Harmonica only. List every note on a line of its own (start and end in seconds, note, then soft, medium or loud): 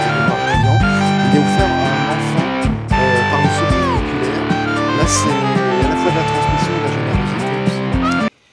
0.00 0.12 G5 medium
0.11 0.28 F5 loud
0.30 0.46 G5 medium
0.46 0.63 A5 loud
0.63 0.80 G5 loud
0.83 0.99 F5 loud
1.01 1.16 G5 loud
1.19 2.19 G5 loud
2.93 3.47 A5 loud
3.46 3.61 G5 loud
3.60 3.71 D5 medium
3.71 3.97 D5 loud
4.50 4.62 G5 medium
4.66 4.80 F5 medium
4.78 4.91 D5 medium
4.90 5.07 C5 medium
5.05 5.18 D5 medium
5.17 5.29 C5 medium
5.31 5.42 A4 medium
5.44 5.55 G#4 medium
5.56 5.74 G4 medium
5.73 5.83 A4 medium
5.84 6.86 A4 loud
8.04 8.23 F5 loud
8.21 8.28 D5 medium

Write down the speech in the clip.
réglée par le client. il est offert à un enfant euh, par le secours populaire. Là, c'est à la fois de la transmission et de la générosité aussi.